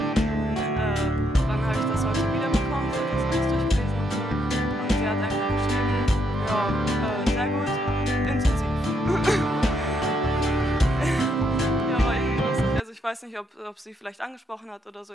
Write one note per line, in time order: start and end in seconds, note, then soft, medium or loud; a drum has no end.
0.00 0.96 D2 medium
0.00 0.99 D2 medium
0.00 1.35 A2 medium
0.00 1.59 A2 medium
0.00 0.13 D3 medium
0.00 0.37 D3 medium
0.00 0.94 D3 medium
0.00 0.12 A3 medium
0.00 0.13 D4 medium
0.00 1.30 D4 medium
0.00 0.15 G4 loud
0.16 0.51 D2 loud
0.16 1.35 A3 medium
0.16 0.54 A4 medium
0.16 kick medium
0.16 snare loud
0.16 closed hi-hat loud
0.37 2.23 D3 medium
0.37 low conga soft
0.56 1.36 F#4 medium
0.56 closed hi-hat medium
0.56 high conga medium
0.56 low conga medium
0.76 1.28 D1 medium
0.96 3.45 D2 medium
0.96 1.36 D3 medium
0.96 closed hi-hat medium
1.18 low conga medium
1.34 1.70 C2 loud
1.34 3.33 C3 medium
1.34 3.68 E3 medium
1.34 3.69 C4 medium
1.34 3.69 D4 medium
1.34 kick loud
1.34 closed hi-hat medium
1.34 high conga medium
1.59 4.05 A2 medium
1.73 3.73 C4 medium
1.73 1.96 E4 medium
1.73 closed hi-hat medium
1.73 low conga medium
1.94 2.29 G1 loud
1.94 2.06 F#4 medium
2.14 3.31 E4 medium
2.14 2.71 G4 medium
2.14 closed hi-hat medium
2.14 high conga medium
2.23 2.83 D3 medium
2.35 low conga medium
2.53 2.88 C2 medium
2.53 4.91 G4 medium
2.53 kick medium
2.53 snare loud
2.53 closed hi-hat loud
2.75 2.95 A4 medium
2.75 high conga medium
2.83 4.65 D3 medium
2.93 3.72 C5 medium
2.93 closed hi-hat medium
2.93 high conga medium
2.97 3.14 B4 loud
3.13 3.65 C2 medium
3.13 3.35 A4 loud
3.13 high conga medium
3.32 3.72 E4 medium
3.32 closed hi-hat medium
3.32 low conga medium
3.37 3.55 G4 medium
3.45 5.89 D2 medium
3.54 3.72 B4 medium
3.54 low conga medium
3.70 4.06 G1 loud
3.70 5.70 G2 medium
3.70 6.05 G3 medium
3.70 6.05 B3 medium
3.70 6.05 D4 medium
3.70 kick loud
3.70 closed hi-hat medium
3.70 high conga loud
3.93 4.31 A4 medium
3.93 low conga soft
4.06 6.49 A2 medium
4.10 6.09 G3 medium
4.10 closed hi-hat medium
4.10 low conga medium
4.31 4.66 D2 loud
4.50 5.69 B3 medium
4.50 closed hi-hat medium
4.50 high conga medium
4.65 5.28 D3 medium
4.71 low conga medium
4.89 5.25 G2 loud
4.89 7.27 D4 medium
4.89 kick medium
4.89 snare loud
4.89 closed hi-hat loud
5.10 low conga soft
5.28 7.11 D3 medium
5.28 7.28 G4 medium
5.28 closed hi-hat medium
5.28 high conga loud
5.28 low conga medium
5.32 5.52 G4 medium
5.50 6.01 G1 medium
5.50 5.72 A4 medium
5.69 6.87 B3 medium
5.69 closed hi-hat medium
5.74 6.33 B4 loud
5.89 8.33 D2 medium
5.89 low conga medium
6.08 6.43 G1 loud
6.08 8.06 G2 medium
6.08 7.24 G3 medium
6.08 7.24 B3 medium
6.08 7.25 D4 medium
6.08 kick loud
6.08 closed hi-hat loud
6.08 high conga medium
6.29 low conga soft
6.34 6.52 C5 medium
6.47 8.96 A2 medium
6.47 8.46 G3 medium
6.47 closed hi-hat medium
6.47 low conga medium
6.52 6.71 D5 loud
6.69 7.03 D2 loud
6.73 6.91 C5 medium
6.87 8.06 B3 medium
6.87 7.10 B4 medium
6.87 closed hi-hat medium
6.87 high conga medium
7.07 7.71 D3 medium
7.07 7.49 A4 medium
7.07 low conga medium
7.26 7.62 G2 medium
7.26 8.46 D4 medium
7.26 kick medium
7.26 snare loud
7.26 closed hi-hat medium
7.47 7.85 G4 medium
7.47 low conga soft
7.66 8.03 G3 soft
7.66 8.03 B3 soft
7.66 8.04 D4 medium
7.66 8.46 G4 medium
7.66 closed hi-hat medium
7.66 high conga loud
7.71 9.56 D3 medium
7.87 8.39 G1 loud
8.06 8.47 B3 medium
8.06 closed hi-hat medium
8.25 low conga medium
8.34 10.77 D2 medium
8.45 8.80 D1 loud
8.45 10.43 D2 medium
8.45 10.78 D3 medium
8.45 10.79 A3 medium
8.45 10.79 D4 medium
8.45 kick loud
8.45 closed hi-hat loud
8.45 high conga loud
8.65 low conga soft
8.84 10.83 A2 medium
8.84 closed hi-hat medium
8.84 low conga loud
8.97 11.37 A2 medium
9.06 9.40 A1 loud
9.23 10.39 D3 medium
9.23 closed hi-hat medium
9.23 high conga loud
9.27 10.01 F#4 medium
9.42 low conga medium
9.56 10.18 D3 medium
9.63 9.98 D2 medium
9.63 10.82 A3 medium
9.63 kick medium
9.63 snare loud
9.63 closed hi-hat loud
9.83 low conga soft
10.02 10.82 F#4 medium
10.02 closed hi-hat medium
10.02 high conga medium
10.02 low conga loud
10.06 10.42 A4 loud
10.18 12.00 D3 medium
10.24 10.75 D1 loud
10.40 10.81 D3 medium
10.40 10.84 G4 loud
10.40 closed hi-hat medium
10.60 low conga medium
10.78 11.16 C2 loud
10.78 12.80 D2 medium
10.78 12.79 C3 medium
10.78 12.80 E3 medium
10.78 12.80 G3 medium
10.78 kick loud
10.78 closed hi-hat medium
10.78 high conga loud
10.82 12.80 C4 medium
10.82 11.23 F#4 medium
11.01 low conga soft
11.19 12.80 C4 medium
11.19 11.62 E4 medium
11.19 closed hi-hat medium
11.19 low conga loud
11.37 12.80 A2 medium
11.37 low conga soft
11.41 11.76 G1 loud
11.59 12.78 E4 medium
11.59 11.98 F#4 medium
11.59 closed hi-hat medium
11.59 high conga medium
11.59 low conga soft
11.80 low conga medium
11.99 12.34 C2 loud
11.99 12.58 D3 medium
11.99 12.80 G4 medium
11.99 kick medium
11.99 snare medium
12.20 low conga soft
12.38 12.80 C5 medium
12.38 high tom medium
12.38 high conga loud
12.38 low conga loud
12.58 12.80 C2 loud
12.58 12.80 D3 medium
12.58 mid tom medium